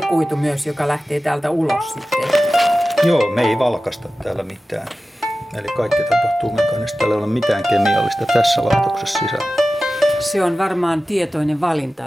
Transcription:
0.00 0.85 G3 soft
0.00 1.24 G4 medium
1.69 2.08 A4 medium
2.12 2.31 C5 medium
2.33 2.52 D5 medium
2.54 2.94 F5 medium
2.98 3.18 D5 medium
3.20 3.41 C5 medium
3.38 6.10 A2 medium
3.44 4.74 A4 medium
5.22 5.64 A4 medium
5.68 5.88 C5 medium
5.91 6.11 D5 medium
6.11 6.53 F5 medium
6.58 6.98 D5 medium
7.00 7.41 C5 medium
7.42 7.63 D5 medium
7.64 7.85 F5 medium
7.85 8.26 G5 medium
8.29 8.69 F5 medium
8.70 11.32 G3 medium
8.70 9.12 G4 medium
9.15 9.35 A4 medium
9.40 9.58 C5 medium
9.58 9.78 D5 medium
9.81 10.00 C5 medium
10.02 11.75 D5 medium

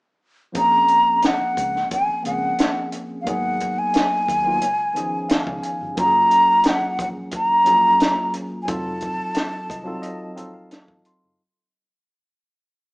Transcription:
0.52 0.81 A#1 medium
0.52 1.42 F3 medium
0.52 1.42 A#3 medium
0.52 1.43 C4 medium
0.52 1.43 C#4 medium
0.52 1.44 G#4 medium
0.52 kick loud
0.52 closed hi-hat medium
0.57 1.27 A#5 medium
0.88 closed hi-hat medium
1.22 1.92 F#5 medium
1.22 snare medium
1.22 closed hi-hat medium
1.40 muted fingered electric bass stroke soft
1.57 1.83 C#2 medium
1.57 kick medium
1.57 closed hi-hat medium
1.76 snare soft
1.91 2.24 G#5 medium
1.91 kick medium
1.91 closed hi-hat medium
2.09 muted fingered electric bass stroke soft
2.22 2.51 C#2 medium
2.22 2.90 F3 medium
2.22 2.90 A#3 medium
2.22 2.90 C4 medium
2.22 2.91 C#4 medium
2.22 2.91 G#4 medium
2.22 2.89 F#5 medium
2.22 closed hi-hat medium
2.59 snare medium
2.59 closed hi-hat medium
2.92 closed hi-hat medium
3.21 4.02 F#3 medium
3.21 3.29 F5 medium
3.26 3.78 G#1 medium
3.26 4.03 A#3 medium
3.26 4.03 B3 medium
3.26 4.04 D#4 medium
3.26 4.04 G#4 medium
3.26 3.80 F#5 medium
3.26 kick medium
3.26 closed hi-hat medium
3.60 kick medium
3.60 closed hi-hat medium
3.79 5.64 G#5 medium
3.94 snare medium
3.94 closed hi-hat medium
4.28 4.63 D#2 medium
4.28 kick medium
4.28 closed hi-hat medium
4.43 4.61 F#3 medium
4.43 4.61 A#3 medium
4.43 4.62 B3 medium
4.43 4.63 D#4 medium
4.47 4.63 F4 medium
4.62 4.97 C#2 medium
4.62 closed hi-hat medium
4.93 5.22 B1 medium
4.93 5.01 D#3 medium
4.93 5.61 B3 medium
4.93 5.61 C#4 medium
4.93 5.62 D#4 medium
4.93 closed hi-hat medium
4.97 5.64 F3 medium
4.97 5.63 G#4 medium
5.29 5.61 F5 medium
5.29 muted fingered electric bass stroke soft
5.29 snare loud
5.29 closed hi-hat medium
5.47 5.60 C#2 medium
5.47 kick medium
5.63 5.95 G#5 medium
5.63 closed hi-hat medium
5.81 5.94 G1 medium
5.95 6.23 F#1 medium
5.95 6.84 F#3 medium
5.95 6.84 A#3 medium
5.95 6.85 C#4 medium
5.95 6.86 F4 medium
5.95 kick loud
5.95 closed hi-hat medium
5.99 6.05 F#4 medium
5.99 6.70 A#5 medium
6.06 6.89 G#4 medium
6.31 closed hi-hat medium
6.64 snare loud
6.64 closed hi-hat medium
6.68 7.01 F#5 medium
6.82 muted fingered electric bass stroke soft
6.99 7.25 A#1 medium
6.99 7.09 F#5 medium
6.99 kick medium
6.99 closed hi-hat medium
7.32 8.32 A#5 medium
7.32 kick medium
7.32 closed hi-hat medium
7.50 muted fingered electric bass stroke soft
7.64 7.93 A#1 medium
7.64 8.31 F#3 medium
7.64 8.32 A#3 medium
7.64 8.32 C#4 medium
7.64 8.33 F4 medium
7.64 8.33 G#4 medium
7.64 closed hi-hat medium
8.00 snare medium
8.00 closed hi-hat medium
8.34 closed hi-hat medium
8.63 9.44 F#3 medium
8.63 8.71 G#5 medium
8.67 9.19 F1 medium
8.67 9.44 C4 medium
8.67 9.45 D#4 medium
8.67 9.45 F4 medium
8.67 9.46 A4 medium
8.67 10.73 A5 loud
8.67 kick loud
8.67 closed hi-hat medium
9.01 kick medium
9.01 closed hi-hat medium
9.35 snare medium
9.35 closed hi-hat medium
9.70 9.96 C2 medium
9.70 9.86 D#5 medium
9.70 kick medium
9.70 closed hi-hat medium
9.84 10.18 F#3 medium
9.84 10.19 C4 medium
9.84 10.19 D#4 medium
9.84 10.20 F4 medium
9.84 10.20 A4 medium
9.84 10.02 F5 medium
10.02 10.35 D#5 medium
10.02 closed hi-hat medium
10.35 10.64 A#1 medium
10.35 11.02 F#3 medium
10.35 11.03 C4 medium
10.35 11.03 D#4 medium
10.35 11.04 F4 medium
10.35 11.04 A4 medium
10.35 10.52 F5 medium
10.35 closed hi-hat medium
10.54 10.70 F5 medium
10.71 11.03 A5 medium
10.71 muted fingered electric bass stroke soft
10.71 snare loud
10.71 closed hi-hat medium
10.88 11.01 A1 medium
10.88 kick medium
11.05 11.38 C6 medium
11.05 closed hi-hat medium
11.24 11.36 F#1 medium

